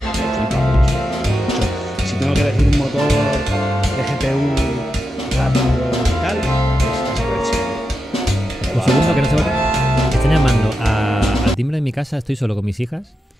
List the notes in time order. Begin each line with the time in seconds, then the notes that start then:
Already playing: C3 A3 C4 F4
0.01 C3 E3 A3 C5 E5, muted upright bass stroke
0.05 F4 A5
0.14 D2 C3 E3 A3 F4 C5 E5 A5, kick, hi-hat pedal, ride
0.38 muted upright bass stroke
0.49 C2 A3 C4 F4 E5, kick, ride
0.55 C4 A4 E5 F5
0.74 kick
0.88 E2 A3 C4 F4 A4 E5, hi-hat pedal, ride
0.92 C4 F5
1.11 snare
1.24 G#2 A#2 G#3 C4 D#4 F#4, kick, ride
1.28 C4 F#4 A#4 D#5
1.48 muted upright bass stroke, snare
1.61 F2, kick, hi-hat pedal, ride
1.98 F#2, kick, ride
2.22 ride
2.35 G#2, kick, snare, hi-hat pedal, ride
2.59 kick, ride
2.72 A#2 C3 A3 D4, kick, ride
2.96 D3 F3 A3 F4 C5 D5 A5, snare
3.09 A2 D3 F3 A3 F4 C5 D5 A5, kick, hi-hat pedal, ride
3.22 F2
3.33 D2, ride
3.46 G2 A3 D4 F4 A4 C5 F5, kick, ride
3.83 F2 A3 D4 F4, kick, hi-hat pedal, ride
3.88 A4 C5 F5
4.07 ride
4.19 E2 D3 G3 A#3 E4, kick, ride
4.24 D4 G4 A#4 E5
4.57 D2, kick, hi-hat pedal, ride
4.94 D#2 C#4 D#4 F4, kick, ride
5.18 snare
5.31 C2 A#3 C#4 F4 G4 A#4 C#5 G5, kick, hi-hat pedal, ride
5.46 E5
5.55 A3 C4 F4 A4 E5 F5, snare, ride
5.67 D2 C3 G3 D4
5.92 snare
6.05 E2 A3 C4 E4 F4 A4 F5, kick, hi-hat pedal, ride
6.28 C3 F3 A3, ride
6.33 F4 C5 E5 A5
6.41 C2 F3 A3 C4, kick, ride
6.45 A4 E5 F5 C6
6.77 D2 F3 A3 C4 A4 E5 F5 C6, kick, hi-hat pedal, ride
6.92 snare
7.04 snare
7.15 A#1 C#3 F3 G#3 A#3 F4 G#4 C#5 F5 A#5, kick, ride
7.38 muted upright bass stroke
7.52 F2, kick, hi-hat pedal, ride
7.75 muted upright bass stroke
7.89 D#2 F3 G3 D#4, kick, ride
8.13 snare
8.26 G2, kick, hi-hat pedal, ride
8.49 muted upright bass stroke, ride
8.62 F2 C3 F3 A3 F4, kick, ride
8.86 C3 F3 A3 F4 C5 E5 A5, snare, ride
8.99 E2, hi-hat pedal
9.13 C2
9.24 A1, ride
9.37 D2 C3 F3 A3 F4 C5 E5 A5, kick, ride
9.50 C2
9.61 A1
9.74 C2, kick, hi-hat pedal, ride
9.97 snare, ride
10.11 A1 G3 C4 D#4 G4 A4 C5 G5, kick, ride
10.34 snare
10.48 G1, kick, hi-hat pedal, ride
10.72 A#3 C4 D#4 F#4 A#4 F5, muted upright bass stroke, ride
10.84 D2 D3 F#3 A#3, kick, ride
11.21 A#1, snare, hi-hat pedal
11.34 snare
11.46 snare